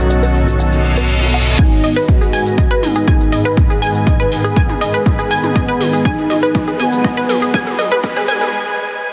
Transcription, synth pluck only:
0.10 0.18 D#5 medium
0.23 0.27 B4 loud
0.48 0.59 F#4 medium
0.60 0.68 F#5 medium
0.84 0.93 D#5 medium
0.97 1.02 B4 loud
1.22 1.33 F#4 medium
1.34 1.42 F#5 medium
1.59 1.67 G#5 medium
1.84 1.92 D#5 medium
1.96 2.01 B4 loud
2.21 2.33 G#4 medium
2.33 2.42 G#5 loud
2.58 2.66 D#5 medium
2.71 2.75 B4 loud
2.96 3.07 G#4 medium
3.08 3.16 G#5 loud
3.32 3.41 D#5 medium
3.45 3.50 B4 medium
3.70 3.81 G#4 medium
3.82 3.90 G#5 loud
4.07 4.15 D#5 medium
4.20 4.24 B4 loud
4.44 4.56 G#4 medium
4.56 4.65 G#5 loud
4.81 4.89 D#5 medium
4.94 4.99 B4 medium
5.19 5.30 G#4 medium
5.31 5.39 G#5 loud
5.56 5.64 D#5 medium
5.68 5.73 B4 loud
5.93 6.05 G#4 medium
6.05 6.13 G#5 loud
6.30 6.38 D#5 medium
6.43 6.47 B4 loud
6.68 6.79 G#4 medium
6.80 6.88 G#5 loud
7.04 7.13 D#5 medium
7.17 7.22 B4 loud
7.42 7.53 G#4 medium
7.54 7.62 G#5 loud
7.79 7.87 D#5 medium
7.92 7.96 B4 loud
8.16 8.28 G#4 medium
8.28 8.37 G#5 loud

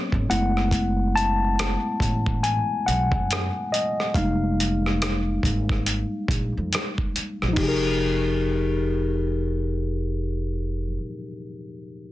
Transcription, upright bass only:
0.14 0.27 G#1 medium
0.31 1.74 F#1 medium
2.01 2.59 A1 medium
2.88 3.14 B1 medium
3.13 3.48 F#2 medium
4.15 5.39 F1 medium
5.44 6.02 G#1 medium
6.29 6.51 A#1 medium
6.57 6.70 F2 medium
7.17 muted upright bass stroke soft
7.42 7.56 A#1 medium
7.58 10.97 F1 medium

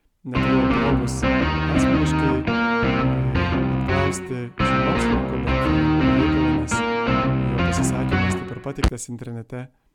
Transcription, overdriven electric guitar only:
0.35 0.70 C3 medium
0.35 0.70 C4 medium
0.70 0.88 A#2 medium
0.70 0.88 A#3 medium
0.89 1.17 C3 medium
1.23 1.41 C3 medium
1.23 1.41 C4 medium
1.41 1.75 D#3 medium
1.41 1.76 D#4 loud
1.76 1.94 C3 medium
1.76 1.94 C4 medium
1.94 2.28 D#3 medium
1.94 2.29 D#4 medium
2.30 muted overdriven electric guitar stroke medium
2.48 2.82 A#3 medium
2.48 2.82 A#4 loud
2.83 3.00 C3 medium
2.83 3.01 C4 medium
3.01 3.29 C3 medium
3.35 3.53 F3 medium
3.35 3.53 F4 medium
3.53 3.81 C3 medium
3.89 4.06 F#3 medium
3.89 4.06 F#4 medium
4.07 muted overdriven electric guitar stroke medium
4.60 4.94 C3 medium
4.60 4.94 C4 loud
4.95 5.12 A#2 medium
4.95 5.12 A#3 medium
5.13 5.41 C3 medium
5.47 5.65 C3 medium
5.47 5.65 C4 loud
5.65 5.99 D#3 medium
5.65 6.00 D#4 medium
6.00 6.18 C3 medium
6.00 6.18 C4 loud
6.19 6.53 D#3 medium
6.19 6.53 D#4 loud
6.54 muted overdriven electric guitar stroke soft
6.72 7.05 A#3 medium
6.72 7.06 A#4 medium
7.06 7.22 C3 medium
7.06 7.24 C4 medium
7.24 7.52 C3 medium
7.59 7.77 F3 medium
7.59 7.77 F4 medium
7.78 8.06 C3 medium
8.12 8.30 F#3 medium
8.12 8.30 F#4 loud
8.30 muted overdriven electric guitar stroke soft
8.83 8.88 C3 medium
8.83 8.88 C4 medium

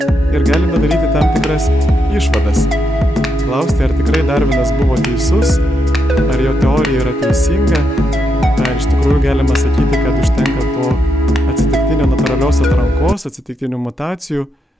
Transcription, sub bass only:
0.08 0.66 C#2 loud
0.76 1.65 G#1 medium
1.66 2.55 C#2 medium
2.56 3.45 G#1 medium
3.69 4.27 C#2 loud
4.37 5.26 G#1 medium
5.27 6.16 C#2 medium
6.17 7.06 G#1 medium
7.30 7.88 C#2 medium
7.97 8.87 G#1 medium
8.88 9.77 C#2 medium
9.78 10.67 G#1 medium
10.91 11.49 C#2 loud
11.58 12.48 G#1 medium
12.49 13.13 C#2 medium

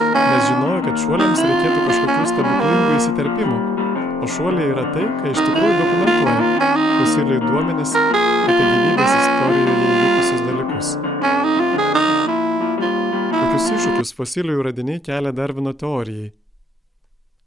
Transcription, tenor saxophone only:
0.00 0.14 A#4 medium
0.15 0.65 C#4 loud
1.20 1.36 D#4 loud
1.38 1.87 F4 loud
1.89 2.05 F4 loud
2.07 2.26 C#4 medium
2.25 2.40 F4 medium
2.44 2.62 C#4 medium
2.60 3.09 A#3 loud
5.37 5.52 D#4 medium
5.55 6.03 F4 medium
6.07 6.21 F4 loud
6.26 6.42 C#4 medium
6.40 6.56 F4 medium
6.60 6.77 C#4 loud
6.76 7.24 D#4 loud
7.95 8.11 A#4 medium
8.14 8.45 G#4 loud
8.48 8.97 F4 loud
8.97 9.50 C#4 loud
9.49 9.66 F4 medium
9.67 10.67 F4 loud
11.23 11.45 C#4 medium
11.44 11.61 D#4 medium
11.60 11.75 F4 loud
11.78 11.93 G#4 medium
11.95 12.27 D#4 loud
12.28 12.76 E4 medium
12.82 13.28 F4 medium
13.33 13.68 E4 medium
13.67 14.01 F4 medium

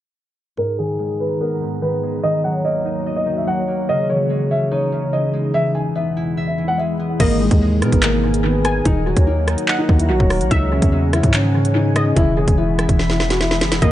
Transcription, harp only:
0.57 1.60 G#2 medium
0.79 1.80 D#3 medium
0.99 1.87 G#3 medium
1.40 2.71 B3 loud
1.61 2.28 G#2 medium
1.82 2.22 D#3 medium
2.03 2.28 G#3 medium
2.24 3.25 D#3 medium
2.45 3.32 F#3 medium
2.65 3.68 A#3 medium
2.85 4.15 D#4 medium
3.06 4.15 D#5 loud
3.26 3.94 D#3 medium
3.47 3.94 F#3 medium
3.68 6.01 A#3 medium
3.89 4.91 C#3 medium
4.09 4.97 E3 medium
4.30 5.32 G#3 medium
4.51 7.41 C#4 medium
4.71 5.60 D#4 loud
4.92 5.59 C#3 medium
5.13 5.53 E3 medium
5.33 5.59 G#3 medium
5.54 6.57 E3 medium
5.74 6.78 G#3 medium
5.95 6.99 B3 medium
6.17 7.47 E4 medium
6.37 7.47 E5 loud
6.58 7.25 E3 medium
6.79 7.25 G#3 medium
6.99 7.88 B3 medium
7.19 8.08 G#2 loud
7.41 8.08 D#3 medium
7.62 8.49 G#3 medium
7.82 9.95 A#4 medium
8.03 8.28 B2 loud
8.23 8.91 G#2 medium
8.44 8.84 D#3 medium
8.65 8.91 G#3 medium
8.86 9.87 D#3 medium
9.07 9.94 F#3 medium
9.27 10.30 A#3 medium
9.47 10.78 D#4 medium
9.68 10.78 D#5 loud
9.89 10.56 D#3 medium
10.09 10.56 F#3 medium
10.30 12.64 A#3 medium
10.51 11.39 C#3 medium
10.72 11.39 E3 medium
10.92 11.39 G#3 medium
11.13 13.91 C#4 medium
11.34 11.59 D#3 loud
11.54 12.22 C#3 medium
11.75 12.15 E3 medium
11.96 12.22 G#3 medium
12.16 13.19 E3 loud
12.37 13.40 G#3 medium
12.58 13.61 B3 medium
12.79 13.91 E4 medium
13.00 13.91 E5 loud
13.20 13.87 E3 medium
13.41 13.87 G#3 medium
13.62 13.91 B3 medium
13.81 13.91 G#2 loud

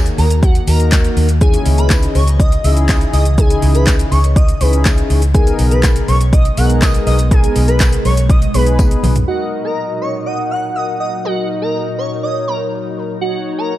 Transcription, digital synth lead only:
0.18 0.26 A#4 medium
0.43 0.59 F#4 medium
0.68 0.76 A#4 medium
1.41 1.57 G#4 loud
1.78 1.94 B4 medium
2.15 2.23 C#5 medium
2.40 2.56 D#5 medium
2.64 2.72 E5 medium
2.89 2.97 D#5 medium
3.13 3.21 D#5 medium
3.38 3.54 G#4 loud
3.75 3.91 B4 medium
4.11 4.19 C#5 medium
4.36 4.52 D#5 medium
4.61 4.69 B4 medium
5.34 5.51 G#4 loud
5.71 5.87 B4 medium
6.08 6.16 C#5 medium
6.33 6.49 D#5 medium
6.58 6.66 F#5 medium
6.82 6.90 D#5 medium
7.07 7.15 D#5 medium
7.31 7.47 G#4 loud
7.68 7.84 B4 medium
8.05 8.13 C#5 medium
8.29 8.46 D#5 medium
8.54 8.62 B4 medium
9.28 9.44 F#4 loud
9.65 9.81 A#4 medium
10.01 10.10 C#5 medium
10.26 10.42 D#5 medium
10.51 10.59 F#5 medium
10.75 10.84 D#5 medium
11.00 11.08 D#5 medium
11.25 11.41 F#4 medium
11.62 11.78 A#4 medium
11.98 12.07 C#5 medium
12.23 12.39 D#5 medium
12.48 12.56 A#4 medium
13.21 13.37 F#4 loud
13.58 13.74 A#4 medium

